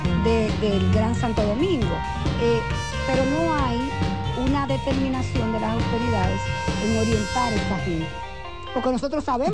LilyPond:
<<
  \new Staff \with { instrumentName = "Clean electric guitar" } { \time 4/4 \key c \dorian \tempo 4 = 136 bes'8. ges8. a'8 bes'8 bes'8 ges'8 f'8 | bes'8. d''16 c''4 bes'8 bes'8 g'8 f'8 | bes'8. g'8. a'8 bes'8 bes'8 g'8 f'8 | bes'8. d''16 c''4 bes'8 bes'8 g'8 f'8 |
bes'8. g'8. f'8 bes'8 g'8 f'8 c''8 | }
  \new Staff \with { instrumentName = "Trumpet" } { \time 4/4 \key c \dorian f'4. ges'4 r4. | g'4 bes'4 d''8 c''4. | bes'2 r2 | f'4 bes'4 c''2~ |
c''2. r8 g'8 | }
  \new Staff \with { instrumentName = "Fingered electric bass" } { \clef bass \time 4/4 \key c \dorian ees,8. d,8. ges,4 c,4 bes,,8 | c,8. ees,16 d,8 c,4 d,4 bes,,8 | c,8. g,8. c,4 c,4 g,,8 | f,,8. a,,8. g,,4 f,,4 g,,8 |
f,,8. f,,8. c,8 r2 | }
  \new DrumStaff \with { instrumentName = "Drums" } \drummode { \time 4/4 <hh bd>8 hho8 <hh bd sn>8 hho8 <hh bd>8 hho8 <hh bd sn>8 hho8 | <hh bd>8 hho8 <hh bd sn>8 hho8 <hh bd>8 hho8 <hh bd sn>8 hho8 | <hh bd>8 hho8 <hh bd sn>8 hho8 <hh bd>8 hho8 <hh bd sn>8 hho8 | <hh bd>8 hho8 <hh bd sn>8 hho8 <hh bd>8 hho8 <hh bd sn>8 hho8 |
<hh bd>8 hho8 <hh bd sn>8 hho8 r4 r4 | }
>>